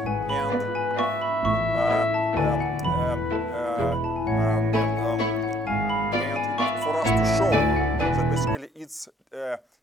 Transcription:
0.05 G#1 G#2 B4 G#5
0.21 G#3
0.29 B5
0.37 B3
0.52 B3 D4 F4 D5
0.67 F4
0.75 G#5
0.83 B4
0.98 B3 F4 D5 E5 C#6
1.14 B4
1.22 B5
1.29 D4
1.44 A1 A2 C#6
1.60 E3
1.75 A3
1.90 A3 C#4 E4 C#5
2.06 E4
2.14 A5
2.22 A4
2.37 D2 D3 A3 F#4 B4 D5 G#5
2.53 B3
2.60 F#5
2.68 B3 F#4
2.84 E1 E2 E3 B4 B5
3.00 A3
3.16 B3
3.31 A3 E4 B4 A5
3.47 A4
3.63 B4
3.79 E1 E2 E3 G#3 E4 B4
3.92 B3 B5
4.04 A5
4.10 B3 E4
4.16 G#5
4.26 A1 A2 C#5 F#5
4.41 E3
4.51 E5
4.57 A3
4.73 A3 C#4 E4 C#5 G#5
4.88 E4
4.97 F#5
5.04 A4
5.19 A3 E4 C#5 E5
5.35 A4
5.43 F#5
5.51 C#4
5.66 G#1 G#2 F5 G#5
5.82 G#3
5.90 B5
5.97 B3
6.12 B3 D4 F4 D5
6.28 F4
6.36 G#5
6.44 B4
6.58 B3 F4 D5 E5 C#6
6.75 B4
6.82 B5
6.90 D4
7.05 A1 A2 A3 E4 C#5 F#5
7.21 C#4
7.29 E5
7.36 E4 A4
7.52 D2 D3 A3 D4 D5 G#5
7.68 D4
7.76 F#5
7.84 D4 A4
7.99 E1 E2 E3 D4 B4 G#5
8.15 D4
8.31 D4 E4
8.36 B5
8.47 A1 A2 C#5 A5

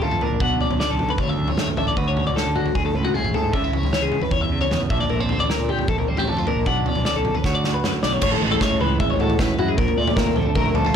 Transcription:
Already playing: F2 D3 A3 C4
0.02 F4 A4, mid tom
0.11 F2, mid tom
0.21 A#2 D4 A#4, floor tom
0.31 A#1
0.40 B1 B2 D4 F#5, kick, floor tom
0.61 C#4 D5, floor tom
0.71 B1, floor tom
0.79 D3 D5, snare
0.90 B1 A4
0.99 mid tom
1.09 B4, floor tom
1.18 D2 C#5, kick, floor tom
1.27 E5, floor tom
1.39 F#2
1.48 C#5, floor tom
1.57 D2 A3, snare, mid tom
1.68 mid tom
1.77 A1 D4 E5, floor tom, mid tom
1.87 D5, floor tom
1.97 D2 F#4 B4, kick, floor tom
2.08 C#5
2.16 C#4, floor tom
2.27 C#2 D5, floor tom
2.36 D3 A4, snare
2.46 D3
2.56 F#4, mid tom
2.66 floor tom
2.75 D2 G#4, kick, floor tom
2.85 A4, floor tom
2.95 C#2 A2 B4
3.05 F#4, floor tom
3.14 A3 G#4, mid tom
3.24 A1, mid tom
3.34 G#4 A4, floor tom
3.44 G#2
3.53 C#2 C#3 D4 E5, kick, floor tom
3.64 E4
3.73 C#4 C#5, floor tom
3.83 C#2, floor tom
3.93 E3 C#5, snare
4.02 C#2 G#4
4.12 mid tom
4.22 B4, floor tom
4.31 E2 C#5, kick, floor tom
4.41 E5, floor tom
4.52 C#3
4.61 C#5, floor tom
4.71 E2 B3, snare, mid tom
4.80 mid tom
4.90 A#1 A#2 D4 E5, kick, floor tom, mid tom
5.00 D5, floor tom
5.10 A#1 A3 A#4, floor tom
5.20 C4 C5
5.29 D3, floor tom
5.39 A1 D5, floor tom
5.50 A#4, snare
5.59 A#2
5.69 G4, mid tom
5.79 floor tom
5.88 A#1 F2 A4, kick, floor tom
5.98 A#4, floor tom
6.07 A1 G3 C5
6.17 A3 G4, floor tom
6.28 D4 A4, mid tom
6.36 F2 F4, mid tom
6.47 A#2 D4 A#4, floor tom
6.57 A#1
6.66 B1 B2 D4 F#5, kick, floor tom
6.86 C#4 D5, floor tom
6.95 B1, floor tom
7.05 D3 D5, snare
7.15 B1 A4
7.25 mid tom
7.35 B4, floor tom
7.44 D2 F#4 C#5, kick, snare
7.55 D5
7.64 F#4, snare
7.74 B4
7.83 F#2 D3, snare
8.03 B1 D5, snare
8.13 C#5
8.22 A1 A2 C#5, kick, floor tom, crash
8.32 A4, floor tom
8.42 A1 G#3 B4
8.51 A4, floor tom
8.61 A2 C#4 C#5, kick, snare, mid tom
8.71 floor tom
8.81 C#2 E3 B4, floor tom
9.00 G#1 G#3 E5, kick, floor tom
9.10 C#5, floor tom
9.20 A2 F#4 A4, floor tom
9.30 floor tom, mid tom
9.39 A2 C#4 B4, kick, snare, mid tom
9.58 F#2 E4 F#4, mid tom
9.68 G#4
9.78 A#1 A#2 A#4, kick, floor tom
9.88 floor tom
9.97 A#2 A3 D5
10.07 floor tom
10.16 A#2 C4 A#4, kick, snare, mid tom
10.26 floor tom
10.36 A#1 D3 A4, floor tom
10.55 A#1 A3 A#4, kick, floor tom
10.66 floor tom
10.75 D4 A4, floor tom
10.85 F4, floor tom, mid tom

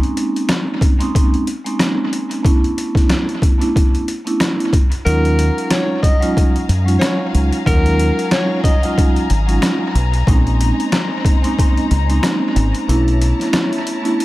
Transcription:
Already playing: G#3 A#3 C4 C#4 D#4
0.03 closed hi-hat
0.17 closed hi-hat
0.36 closed hi-hat
0.49 cross-stick, snare, closed hi-hat
0.81 kick, closed hi-hat
0.99 G#3 A#3 C4 C#4 D#4, closed hi-hat
1.15 kick, closed hi-hat
1.34 closed hi-hat
1.47 closed hi-hat
1.65 G#3 A#3 C4 C#4 D#4, closed hi-hat
1.79 cross-stick, snare, closed hi-hat
2.13 closed hi-hat
2.31 closed hi-hat
2.43 A3 B3 C#4 D4 E4, kick, closed hi-hat
2.64 closed hi-hat
2.78 closed hi-hat
2.95 kick, snare, closed hi-hat
3.09 cross-stick, snare, closed hi-hat
3.29 closed hi-hat
3.42 kick, closed hi-hat
3.58 A3 B3 C#4 D4 E4, closed hi-hat
3.76 kick, closed hi-hat
3.95 closed hi-hat
4.08 closed hi-hat
4.24 A3 B3 C#4 D4 E4, closed hi-hat
4.40 cross-stick, snare, closed hi-hat
4.60 closed hi-hat
4.73 kick, closed hi-hat
4.92 closed hi-hat
5.05 D#2 F#3 G#3 C#4 D#4 F4 A#4 F5 G#5 A#5, closed hi-hat
5.25 closed hi-hat
5.39 closed hi-hat
5.58 closed hi-hat
5.70 C#5, cross-stick, snare, closed hi-hat
6.02 D#5, kick, closed hi-hat
6.20 F#3 G#3 C#4 D#4 F4, closed hi-hat
6.37 kick, closed hi-hat
6.56 closed hi-hat
6.69 F#2, closed hi-hat
6.84 F#3 G#3 C#4 D#4 F4, closed hi-hat
6.99 C#5, cross-stick, snare, closed hi-hat
7.34 C#2, closed hi-hat
7.53 closed hi-hat
7.65 D#2 F#3 G#3 C#4 D#4 F4 A#4, kick, closed hi-hat
7.86 closed hi-hat
7.99 closed hi-hat
8.19 closed hi-hat
8.31 C#5, cross-stick, snare, closed hi-hat
8.64 D#5, kick, closed hi-hat
8.82 F#3 G#3 C#4 D#4 F4, closed hi-hat
8.98 kick, closed hi-hat
9.16 closed hi-hat
9.30 G#1, closed hi-hat
9.46 F#3 G#3 C#4 D#4 F4, closed hi-hat
9.62 cross-stick, snare, closed hi-hat
9.95 B1, closed hi-hat
10.14 closed hi-hat
10.26 A#1 G#3 A#3 C4 C#4 D#4 C5, kick, closed hi-hat
10.47 closed hi-hat
10.61 closed hi-hat
10.80 closed hi-hat
10.92 cross-stick, snare, closed hi-hat
11.25 kick, closed hi-hat
11.42 G#3 A#3 C4 C#4 D#4, closed hi-hat
11.59 kick, closed hi-hat
11.77 closed hi-hat
11.91 C#2, closed hi-hat
12.08 G#3 A#3 C4 C#4 D#4, closed hi-hat
12.23 cross-stick, snare, closed hi-hat
12.56 G#1, closed hi-hat
12.75 closed hi-hat
12.86 B1 A3 B3 C#4 D4 E4 C#5 A5, closed hi-hat
13.08 closed hi-hat
13.22 closed hi-hat
13.40 snare, closed hi-hat
13.53 cross-stick, snare, closed hi-hat
13.73 closed hi-hat
13.87 closed hi-hat
14.02 A3 B3 C#4 D4 E4, closed hi-hat
14.20 closed hi-hat

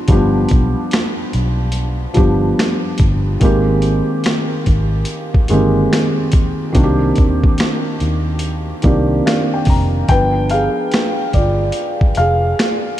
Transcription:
Already playing: F3 G3 B3 D4 F4
0.08 G1 F3 G3 B3 D4, kick, closed hi-hat
0.12 G4
0.49 B1, kick, closed hi-hat
0.91 finger snap, snare, closed hi-hat
1.33 B1, closed hi-hat
1.72 closed hi-hat
2.14 G1 F3 G3 B3 D4, kick, closed hi-hat
2.18 G4
2.59 finger snap, snare, closed hi-hat
2.98 G1, kick, closed hi-hat
3.40 G#1 D#3 G#3 A#3 C4, kick, closed hi-hat
3.44 G4
3.82 closed hi-hat
4.24 finger snap, snare, closed hi-hat
4.66 G#1, kick, closed hi-hat
5.05 closed hi-hat
5.34 kick
5.48 G1 D#3 G#3 A#3 C4, closed hi-hat
5.54 G4
5.93 finger snap, snare, closed hi-hat
6.32 kick, closed hi-hat
6.72 C2 D#3 A#3 C4 D4, kick, closed hi-hat
6.77 F#4
6.83 G4
7.16 D#2, kick, closed hi-hat
7.44 kick
7.58 finger snap, snare, closed hi-hat
8.00 D#2, closed hi-hat
8.39 closed hi-hat
8.82 C2 D#3 A#3 C4 D4 D5, kick, closed hi-hat
8.87 G4
9.26 F5, finger snap, snare, closed hi-hat
9.54 G5
9.65 F1, kick, open hi-hat
9.70 A#5
10.09 G1 F3 B3 D4 B4 G5, kick, closed hi-hat
10.50 G#4 F5, closed hi-hat
10.91 finger snap, snare, closed hi-hat
11.33 G1 F4 D5, kick, closed hi-hat
11.72 closed hi-hat
12.01 kick
12.15 F1 F5, closed hi-hat
12.20 G#4
12.59 finger snap, snare, closed hi-hat

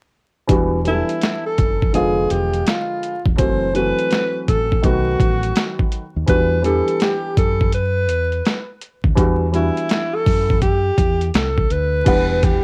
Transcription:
0.47 E1 E3 G3 B3 D4 F#4, kick, closed hi-hat
0.84 E3 F#3 B3 D4 E4 A4, closed hi-hat
0.91 G3
1.09 closed hi-hat
1.21 snare, closed hi-hat
1.46 A4
1.58 F#1, kick, closed hi-hat
1.82 kick
1.93 F1 D3 F3 G#3 B3 F4 G#4, closed hi-hat
2.30 E1 G4, closed hi-hat
2.54 closed hi-hat
2.67 F4, snare, closed hi-hat
3.03 closed hi-hat
3.25 E1, kick
3.37 F#1 E3 F#3 A3 C4 F#4 C5, kick, closed hi-hat
3.74 E3 F#3 A3 C4 F#4 B4, closed hi-hat
3.99 closed hi-hat
4.11 snare, closed hi-hat
4.48 A1 A4, kick, closed hi-hat
4.72 kick
4.82 B1 D#3 F#3 A3 B3 F#4, kick, closed hi-hat
5.20 A1, kick, closed hi-hat
5.43 closed hi-hat
5.56 snare, closed hi-hat
5.79 kick
5.92 closed hi-hat
6.16 D#2
6.26 E2 E3 G3 B3 D4 F#4 B4, kick, closed hi-hat
6.62 E3 G3 B3 D4 G4 A4, closed hi-hat
6.88 closed hi-hat
7.00 G4, snare, closed hi-hat
7.37 F#2 A4, kick, closed hi-hat
7.61 kick
7.73 B4, closed hi-hat
8.09 E2, closed hi-hat
8.32 closed hi-hat
8.45 snare, closed hi-hat
8.81 closed hi-hat
9.04 D2, kick
9.15 E2 E3 G3 B3 D4 F#4, kick, closed hi-hat
9.52 E3 G3 B3 D4 E4 F#4, closed hi-hat
9.77 closed hi-hat
9.89 snare, closed hi-hat
10.14 A4
10.26 F#2, kick, open hi-hat
10.50 kick
10.62 G4, kick, closed hi-hat
10.98 E2, kick, closed hi-hat
11.21 closed hi-hat
11.34 C2 A4, snare, closed hi-hat
11.58 kick
11.70 D2 B4, closed hi-hat
12.04 E1 E3 G3 B3 D4 F#5, kick, closed hi-hat, crash
12.43 G4, kick, closed hi-hat

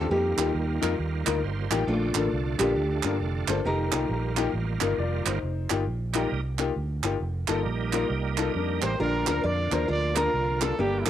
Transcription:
Already playing: A4
0.10 F2 D#3 G3 A#3 D#4 F4 G4
0.37 D#2 A#3 D#4 F4 G4, clap
0.55 D#2
0.81 F2 A#3 D#4 F4 A#4, clap
0.99 D#2
1.26 D2 A#3 D#4 F4 A#4, clap
1.43 G1 C5
1.71 A1 A#3 D#4 F4 G4, clap
1.87 A#1 A#2 D3 A3 D4 F4
2.15 A1 A#3 D4 F4 A4, clap
2.32 C2
2.59 A#1 A#3 D4 F4 G4 A4, clap
2.76 D2
3.03 G2 A#3 D4 F4 A#4, clap
3.20 F1
3.48 G1 A#3 D4 F4 A4 C5, clap
3.64 F1 D#3 G3 A#3 D#4 F4 G4 A#4
3.92 C2 A#3 D#4 F4 G4, clap
4.09 A#1
4.37 A#3 D#4 F4 G4, clap
4.53 A1
4.80 G1 A#3 D#4 F4 A#4, clap
4.98 F1 F4 D5
5.26 G1 D#4 C5, clap
5.43 F1
5.70 G1 A#3 D#4 F4 G4, clap
5.87 A#1
6.13 G3 A#3 D#4 F4 G4, clap
6.32 C2
6.59 A#3 D#4 F4 G4, clap
6.76 D2
7.03 G1 A#3 D#4 F4 G4, clap
7.20 F1
7.48 G1 G3 A#3 D#4 F4 A4, clap
7.65 A#1
7.93 A#3 D#4 F4 A#4, clap
8.10 C2
8.38 A#3 D#4 F4 A4, clap
8.55 F2 D4 A#4
8.82 A1 A#3 G4 C5, clap
8.99 A#1 A#2 D3 F3 A#3 D4 F4 A#4
9.27 D2 A#3 D4 F4 A#4, clap
9.44 F2 D5
9.72 D#2 A#3 D4 F4 A#4 C5, clap
9.88 D2 F4 A#4 D5
10.16 A#3 D4 F4 A#4, clap
10.34 C2
10.61 A#3 D4 F4 A4, clap
10.78 G1 G2 D3 G3 A3 A#3 D4 G4
10.83 A#3
11.01 E4
11.06 F4, clap

